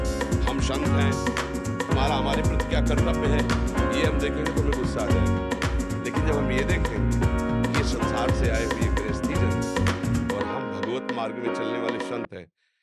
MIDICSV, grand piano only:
0, 0, Header, 1, 2, 480
1, 0, Start_track
1, 0, Key_signature, -5, "major"
1, 0, Tempo, 530973
1, 1730, Time_signature, 4, 2, 24, 8
1, 11074, End_track
2, 0, Start_track
2, 0, Title_t, "Grand piano"
2, 0, Program_c, 0, 0
2, 0, Control_c, 0, 64, 127
2, 0, Note_on_c, 0, 56, 78
2, 0, Note_on_c, 0, 60, 71
2, 0, Note_on_c, 0, 61, 74
2, 0, Note_on_c, 0, 65, 75
2, 0, Note_on_c, 0, 72, 86
2, 732, Note_off_c, 0, 61, 0
2, 734, Note_off_c, 0, 56, 0
2, 739, Note_off_c, 0, 60, 0
2, 746, Note_on_c, 0, 61, 76
2, 751, Note_off_c, 0, 65, 0
2, 769, Note_on_c, 0, 66, 74
2, 781, Control_c, 0, 64, 0
2, 786, Note_off_c, 0, 72, 0
2, 791, Note_on_c, 0, 68, 70
2, 847, Note_off_c, 0, 68, 0
2, 848, Note_on_c, 0, 70, 83
2, 927, Control_c, 0, 64, 127
2, 1699, Note_off_c, 0, 61, 0
2, 1706, Note_on_c, 0, 56, 72
2, 1710, Note_off_c, 0, 66, 0
2, 1717, Note_on_c, 0, 58, 68
2, 1729, Note_on_c, 0, 60, 68
2, 1740, Note_on_c, 0, 63, 72
2, 1741, Control_c, 0, 64, 0
2, 1751, Note_off_c, 0, 70, 0
2, 1752, Note_on_c, 0, 68, 65
2, 1808, Note_off_c, 0, 68, 0
2, 1809, Note_on_c, 0, 70, 86
2, 1880, Control_c, 0, 64, 127
2, 2659, Note_off_c, 0, 56, 0
2, 2664, Note_off_c, 0, 58, 0
2, 2671, Note_off_c, 0, 60, 0
2, 2676, Note_off_c, 0, 63, 0
2, 2678, Note_on_c, 0, 53, 62
2, 2683, Note_on_c, 0, 58, 70
2, 2687, Note_off_c, 0, 70, 0
2, 2689, Note_on_c, 0, 61, 72
2, 2694, Note_on_c, 0, 63, 72
2, 2700, Note_on_c, 0, 70, 85
2, 2702, Control_c, 0, 64, 0
2, 2735, Note_on_c, 0, 54, 79
2, 2751, Note_off_c, 0, 53, 0
2, 2877, Control_c, 0, 64, 127
2, 3386, Note_on_c, 0, 56, 81
2, 3396, Note_off_c, 0, 61, 0
2, 3399, Note_on_c, 0, 60, 71
2, 3407, Note_off_c, 0, 58, 0
2, 3410, Note_on_c, 0, 61, 72
2, 3412, Note_off_c, 0, 63, 0
2, 3415, Note_off_c, 0, 70, 0
2, 3420, Note_on_c, 0, 65, 75
2, 3423, Control_c, 0, 64, 0
2, 3432, Note_off_c, 0, 54, 0
2, 3432, Note_on_c, 0, 72, 90
2, 3603, Control_c, 0, 64, 127
2, 4574, Note_off_c, 0, 56, 0
2, 4574, Note_off_c, 0, 61, 0
2, 4580, Note_off_c, 0, 60, 0
2, 4587, Note_on_c, 0, 61, 77
2, 4591, Note_off_c, 0, 65, 0
2, 4597, Note_off_c, 0, 72, 0
2, 4609, Note_on_c, 0, 66, 74
2, 4624, Control_c, 0, 64, 0
2, 4632, Note_on_c, 0, 70, 88
2, 4752, Control_c, 0, 64, 127
2, 5539, Note_off_c, 0, 61, 0
2, 5548, Note_on_c, 0, 56, 75
2, 5551, Note_off_c, 0, 66, 0
2, 5559, Note_on_c, 0, 58, 69
2, 5562, Note_off_c, 0, 70, 0
2, 5571, Note_on_c, 0, 60, 67
2, 5583, Note_on_c, 0, 63, 69
2, 5584, Control_c, 0, 64, 0
2, 5593, Note_on_c, 0, 70, 81
2, 5758, Control_c, 0, 64, 127
2, 6500, Note_off_c, 0, 56, 0
2, 6505, Note_off_c, 0, 58, 0
2, 6512, Note_off_c, 0, 60, 0
2, 6517, Note_off_c, 0, 63, 0
2, 6519, Note_on_c, 0, 54, 80
2, 6523, Note_off_c, 0, 70, 0
2, 6526, Note_on_c, 0, 58, 74
2, 6532, Note_on_c, 0, 61, 72
2, 6537, Note_on_c, 0, 63, 74
2, 6542, Control_c, 0, 64, 0
2, 6543, Note_on_c, 0, 70, 89
2, 6697, Control_c, 0, 64, 127
2, 7228, Note_on_c, 0, 56, 79
2, 7237, Note_off_c, 0, 61, 0
2, 7240, Note_on_c, 0, 60, 73
2, 7245, Note_off_c, 0, 54, 0
2, 7248, Note_off_c, 0, 58, 0
2, 7250, Note_on_c, 0, 61, 74
2, 7254, Note_off_c, 0, 63, 0
2, 7256, Note_off_c, 0, 70, 0
2, 7261, Control_c, 0, 64, 0
2, 7261, Note_on_c, 0, 65, 74
2, 7273, Note_on_c, 0, 72, 93
2, 7421, Control_c, 0, 64, 127
2, 8413, Note_off_c, 0, 61, 0
2, 8415, Note_off_c, 0, 56, 0
2, 8421, Note_off_c, 0, 60, 0
2, 8427, Note_on_c, 0, 61, 78
2, 8432, Note_off_c, 0, 65, 0
2, 8438, Note_off_c, 0, 72, 0
2, 8449, Note_on_c, 0, 66, 70
2, 8464, Control_c, 0, 64, 0
2, 8471, Note_on_c, 0, 70, 83
2, 8611, Control_c, 0, 64, 127
2, 9379, Note_off_c, 0, 61, 0
2, 9385, Note_on_c, 0, 56, 67
2, 9390, Note_off_c, 0, 66, 0
2, 9401, Note_on_c, 0, 60, 59
2, 9402, Note_off_c, 0, 70, 0
2, 9416, Note_on_c, 0, 63, 60
2, 9423, Control_c, 0, 64, 0
2, 9431, Note_on_c, 0, 68, 62
2, 9487, Note_off_c, 0, 68, 0
2, 9489, Note_on_c, 0, 70, 73
2, 9606, Control_c, 0, 64, 127
2, 10338, Note_off_c, 0, 56, 0
2, 10346, Note_off_c, 0, 60, 0
2, 10354, Note_off_c, 0, 63, 0
2, 10358, Note_on_c, 0, 54, 68
2, 10364, Note_on_c, 0, 61, 65
2, 10366, Note_off_c, 0, 70, 0
2, 10372, Note_on_c, 0, 63, 65
2, 10380, Note_on_c, 0, 70, 76
2, 10383, Control_c, 0, 64, 0
2, 10537, Control_c, 0, 64, 127
2, 11068, Note_off_c, 0, 61, 0
2, 11074, Note_off_c, 0, 54, 0
2, 11074, Note_off_c, 0, 63, 0
2, 11074, Note_off_c, 0, 70, 0
2, 11074, End_track
0, 0, End_of_file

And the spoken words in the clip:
हम संत हैं, तुम्हारा, हमारे प्रति क्या कर्तव्य है? ये हम देखेंगे तो हमें गुस्सा आ जाएगा। लेकिन जब हम ये देखेंगे कि ये संसार से आए हुए गृहस्थी जन है और हम भगवत मार्ग में चलने वाले संत हैं,